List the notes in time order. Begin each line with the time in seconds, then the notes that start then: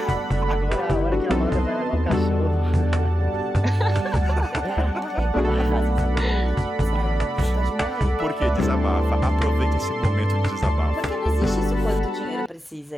Already playing: G3 A3 B3 D4 F#4 A4 D5 F#5 B5
0.09 F#1, cajon bass
0.30 F#1, cajon bass
0.49 cajon slap
0.71 G4 B4, cajon slap
0.90 G1 E4 G4, cajon bass
1.12 D4 F#4
1.29 B1 F#3 B3 C4 D#4 A4 B4 D#5 A5 C6, cajon slap
1.52 C2, cajon bass
1.93 D#2
2.09 E2 G3 B3 D4 F#4 D5 F#5 A5, cajon bass
2.14 A4
2.52 cajon slap
2.74 cajon bass
2.93 cajon slap
3.33 G2, cajon slap
3.55 G2, cajon bass, cajon slap
3.73 cajon slap
3.96 cajon slap
4.14 D2, cajon bass
4.55 D2, cajon slap
4.77 D2
4.95 cajon slap
5.18 A#1
5.34 B1 A3 B3 D4 F#4 A4 B5, cajon slap
5.38 G#4
5.45 A4
5.76 cajon slap
5.98 cajon bass
6.17 cajon slap
6.57 A1, cajon bass
6.79 A1, cajon bass, cajon slap
6.98 cajon slap
7.20 cajon slap
7.38 B1, cajon bass
7.79 C2 D5 F#5, cajon slap
8.01 C2, cajon bass
8.20 E5
8.41 C#2 B4 D5
8.58 D2 G3 C4 D4 E4 A5 C6, cajon bass
8.62 A4
9.00 cajon slap
9.22 cajon bass
9.42 cajon slap
9.82 G2, cajon slap
10.03 G2, cajon bass, cajon slap
10.22 cajon slap
10.45 cajon slap
10.63 D2, cajon bass
11.04 D2, cajon slap
11.26 D2
11.42 G1 G3 B3 D4 F#4 F#5 B5, cajon bass
11.46 A4
11.84 cajon slap
12.25 cajon slap